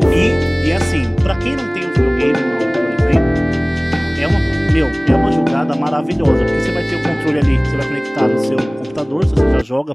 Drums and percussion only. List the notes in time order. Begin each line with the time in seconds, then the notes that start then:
0.01 kick, closed hi-hat, shaker
0.24 closed hi-hat, shaker
0.40 closed hi-hat, shaker
0.64 closed hi-hat, shaker
0.80 cross-stick, closed hi-hat, shaker
1.04 closed hi-hat, shaker
1.18 kick, closed hi-hat, shaker
1.41 closed hi-hat, shaker
1.58 closed hi-hat, shaker
1.82 closed hi-hat, shaker
1.95 kick, closed hi-hat, shaker
2.20 closed hi-hat, shaker
2.34 cross-stick, closed hi-hat, shaker
2.59 closed hi-hat, shaker
2.74 cross-stick, closed hi-hat
2.99 kick, closed hi-hat, shaker
3.12 kick, closed hi-hat, shaker
3.36 closed hi-hat, shaker
3.52 closed hi-hat, shaker
3.76 closed hi-hat, shaker
3.91 cross-stick, closed hi-hat, shaker
4.15 closed hi-hat, shaker
4.30 kick, closed hi-hat, shaker
4.53 closed hi-hat, shaker
4.69 kick, closed hi-hat, shaker
4.93 closed hi-hat, shaker
5.07 kick, closed hi-hat
5.32 closed hi-hat, shaker
5.46 cross-stick, closed hi-hat, shaker
5.71 closed hi-hat, shaker
5.86 closed hi-hat, shaker
6.11 closed hi-hat, shaker
6.24 kick, closed hi-hat, shaker
6.48 closed hi-hat, shaker
6.63 closed hi-hat, shaker
6.87 closed hi-hat, shaker
7.03 cross-stick, closed hi-hat, shaker
7.27 closed hi-hat, shaker
7.42 kick, closed hi-hat, shaker
7.65 closed hi-hat, shaker
7.81 closed hi-hat, shaker
8.05 closed hi-hat, shaker
8.18 closed hi-hat
8.44 closed hi-hat, shaker
8.58 cross-stick, closed hi-hat, shaker
8.83 closed hi-hat, shaker
8.98 closed hi-hat, shaker
9.22 kick, closed hi-hat, shaker
9.36 kick, closed hi-hat, shaker